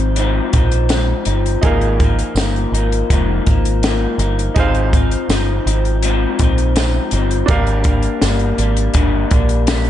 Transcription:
Already playing: picked electric bass G#1, clean electric guitar F3 C4 D#4, upright piano D#4 G#4 C5 F5
0.16 clean electric guitar G#2 F3 C4 D#4, closed hi-hat
0.52 picked electric bass A#1, clean electric guitar F3 C4 D#4, kick, closed hi-hat
0.72 closed hi-hat
0.89 clean electric guitar G#2 F3 C4, snare, closed hi-hat, tambourine
0.94 clean electric guitar D#4
1.25 picked electric bass G1, clean electric guitar C4 D#4, closed hi-hat
1.31 clean electric guitar F3
1.46 closed hi-hat
1.61 picked electric bass G#1, clean electric guitar G#2 F3 A#3, upright piano D#4 G#4 A#4, kick, closed hi-hat
1.66 clean electric guitar D#4, upright piano F5
1.81 closed hi-hat
2.00 clean electric guitar A#3 D#4, kick, closed hi-hat
2.05 clean electric guitar F3
2.19 closed hi-hat
2.35 picked electric bass G1, clean electric guitar F3, snare, closed hi-hat, tambourine
2.39 clean electric guitar A#3 D#4
2.56 closed hi-hat
2.72 picked electric bass G#1, clean electric guitar A#3 D#4, closed hi-hat
2.78 clean electric guitar F3
2.92 closed hi-hat
3.10 picked electric bass F1, clean electric guitar G#2 F3 A#3 D#4, kick, closed hi-hat
3.47 picked electric bass G#1, clean electric guitar F3 A#3 D#4, kick, closed hi-hat
3.65 closed hi-hat
3.83 clean electric guitar G#2 F3 A#3, snare, closed hi-hat, tambourine
3.87 clean electric guitar D#4
4.18 picked electric bass G1, clean electric guitar A#3 D#4, closed hi-hat
4.24 clean electric guitar F3
4.39 closed hi-hat
4.55 picked electric bass G#1, clean electric guitar G#2 F3 C4, upright piano D#4 G#4 C5, kick, closed hi-hat
4.59 clean electric guitar D#4, upright piano F5
4.75 closed hi-hat
4.93 clean electric guitar C4 D#4, kick, closed hi-hat
4.97 clean electric guitar F3
5.11 closed hi-hat
5.29 picked electric bass G1, clean electric guitar F3 C4, snare, closed hi-hat, tambourine
5.33 clean electric guitar D#4
5.66 picked electric bass G#1, clean electric guitar C4 D#4, closed hi-hat
5.70 clean electric guitar F3
5.85 closed hi-hat
6.03 clean electric guitar G#2 F3 C4 D#4, closed hi-hat
6.39 picked electric bass A#1, clean electric guitar C4 D#4, kick, closed hi-hat
6.44 clean electric guitar F3
6.58 closed hi-hat
6.76 clean electric guitar G#2 F3 C4, snare, closed hi-hat, tambourine
6.80 clean electric guitar D#4
7.11 picked electric bass G1, clean electric guitar C4 D#4, closed hi-hat
7.17 clean electric guitar F3
7.31 closed hi-hat
7.46 picked electric bass G#1, clean electric guitar G2, upright piano D4 G4 A#4, kick, closed hi-hat
7.51 clean electric guitar D3 G3 A#3 D4, upright piano F5
7.67 closed hi-hat
7.84 clean electric guitar A#3 D4, kick, closed hi-hat
7.89 clean electric guitar G3
8.02 closed hi-hat
8.22 picked electric bass G1, clean electric guitar D3 G3 A#3, snare, closed hi-hat, tambourine
8.26 clean electric guitar D4
8.39 closed hi-hat
8.58 picked electric bass G#1, clean electric guitar A#3 D4, closed hi-hat
8.63 clean electric guitar G3
8.77 closed hi-hat
8.94 picked electric bass G1, clean electric guitar G2 D3 G3 A#3 D4, kick, closed hi-hat
9.30 picked electric bass A#1, clean electric guitar G3 A#3 D4, kick, closed hi-hat
9.49 closed hi-hat
9.67 clean electric guitar D3 G3 A#3, snare, closed hi-hat, tambourine
9.71 clean electric guitar D4
9.84 closed hi-hat

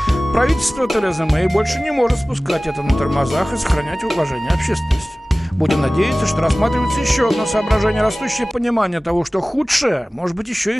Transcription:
Already playing: flute C#6
0.07 fingered electric bass C#2, grand piano G#3 B3 D#4, kick, closed hi-hat
0.12 grand piano F4
0.49 flute B5, kick, closed hi-hat
0.70 muted fingered electric bass stroke
0.90 flute G#5, cross-stick, closed hi-hat
1.10 muted fingered electric bass stroke
1.29 fingered electric bass D#2, flute F5, kick, closed hi-hat
1.50 closed hi-hat
1.69 closed hi-hat
2.10 fingered electric bass C#2, kick, closed hi-hat
2.30 fingered electric bass C#3
2.50 flute G#5, cross-stick, closed hi-hat
2.87 fingered electric bass F#1, grand piano G#3 A3 C#4, kick, closed hi-hat
2.92 grand piano A#3 E4, flute C#6
3.11 cross-stick
3.30 flute A#5, closed hi-hat
3.70 kick, closed hi-hat
3.90 muted fingered electric bass stroke
4.10 cross-stick, closed hi-hat
4.31 muted fingered electric bass stroke
4.50 fingered electric bass D#2, kick, closed hi-hat
4.91 kick, closed hi-hat
5.31 fingered electric bass E2, kick, closed hi-hat
5.51 fingered electric bass F#2
5.68 fingered electric bass D#2, grand piano G3 A#3 C#4 D#4 G5, flute C#6, cross-stick, closed hi-hat
6.09 fingered electric bass G#1, grand piano D#5, closed hi-hat
6.47 fingered electric bass C#2, grand piano E3 G#3 B3, string section B4 B5, kick, closed hi-hat
6.52 grand piano D#4, flute B5
6.90 vibraphone C#5, closed hi-hat
7.10 kick
7.30 flute G#5, snare, closed hi-hat
7.52 muted fingered electric bass stroke
7.70 fingered electric bass G#1, kick, closed hi-hat
7.94 flute F#5
8.10 flute G#5, closed hi-hat

